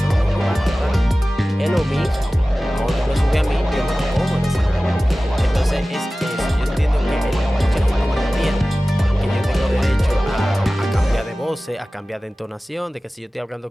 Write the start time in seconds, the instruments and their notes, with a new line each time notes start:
Already playing: string section G3 F4 A#4
0.10 wobble bass G2, analog synth lead D5, kick, closed hi-hat
0.38 horn section A#3 D4 F4 G4
0.55 wobble bass C2, analog synth lead D5, kick, closed hi-hat
0.66 snare, closed hi-hat
0.94 slap bass A#1, horn section A#3 D4 F4 G4, analog synth lead A#4, kick, tambourine
1.11 kick, closed hi-hat
1.22 analog synth lead G4, closed hi-hat
1.38 slap bass G2, snare
1.50 snare
1.66 horn section A#3 D4 F4 A#4, closed hi-hat
1.77 slap bass G1, analog synth lead G4, snare, closed hi-hat
1.94 horn section A#3 D4 F4 A#4, snare
2.05 wobble bass F1, kick, tambourine
2.14 tambourine
2.22 closed hi-hat, tambourine
2.33 wobble bass F1, string section F3 D#4 G#4, kick, closed hi-hat
2.60 horn section G#3 C4 D#4 G4
2.77 closed hi-hat
2.88 wobble bass G#1, snare, closed hi-hat
3.16 horn section G#3 C4 D#4 G4, kick, tambourine
3.33 kick, closed hi-hat
3.44 closed hi-hat
3.71 wobble bass F1, horn section G#3 C4 D#4 G4, analog synth lead D#5
3.88 analog synth lead D#5, snare, closed hi-hat
3.99 snare, closed hi-hat
4.16 slap bass F1, horn section G#3 C4 D#4 G4
4.27 tambourine
4.44 analog synth lead D#5, closed hi-hat
4.55 wobble bass F2, analog synth lead D#5, kick, closed hi-hat
4.82 horn section G#3 C4 D#4 G4
4.99 wobble bass A#1, kick, closed hi-hat
5.10 snare, closed hi-hat
5.38 wobble bass F1, horn section G#3 C4 D#4 G4, kick, tambourine
5.55 analog synth lead G#5, kick, closed hi-hat
5.66 analog synth lead G#5, closed hi-hat
5.82 snare
5.93 horn section G#3 C4 D#4 G4, analog synth lead A#5, snare
6.10 analog synth lead F5, closed hi-hat
6.18 snare, closed hi-hat
6.21 closed hi-hat
6.27 closed hi-hat
6.30 closed hi-hat
6.38 wobble bass F1, horn section G#3 C4 D#4 G4, snare
6.49 kick, tambourine
6.66 wobble bass F1, closed hi-hat
6.77 wobble bass G1, string section G3 F4 A#4, kick, closed hi-hat
7.05 horn section A#3 D4 F4 G4
7.21 closed hi-hat
7.33 wobble bass A#1, snare, closed hi-hat
7.60 horn section A#3 D4 F4 G4, kick, tambourine
7.77 kick, closed hi-hat
7.88 closed hi-hat
8.16 wobble bass G1, horn section A#3 D4 F4 G4, analog synth lead D5
8.33 analog synth lead D5, snare, closed hi-hat
8.44 snare, closed hi-hat
8.60 slap bass G1, horn section A#3 D4 F4 G4
8.71 tambourine
8.88 analog synth lead D5, closed hi-hat
8.99 wobble bass G2, string section G4, analog synth lead D5, kick, closed hi-hat
9.27 horn section A#3 D4 F4 G4
9.44 wobble bass C2, analog synth lead D5, kick, closed hi-hat
9.55 snare, closed hi-hat
9.82 slap bass G2, horn section A#3 D4 F4 G4, analog synth lead A#4, kick, tambourine
9.99 wobble bass F1, kick, closed hi-hat
10.10 analog synth lead G4, closed hi-hat
10.27 snare
10.38 wobble bass G2, horn section A#3 D4 F4 G4, snare
10.55 closed hi-hat
10.65 slap bass G2, analog synth lead G4, snare, closed hi-hat
10.83 horn section A#3 D4 F4 G4, snare
10.94 wobble bass F1, string section F3 D#4 G#4, horn section G#3 C4 D#4 G4, kick, crash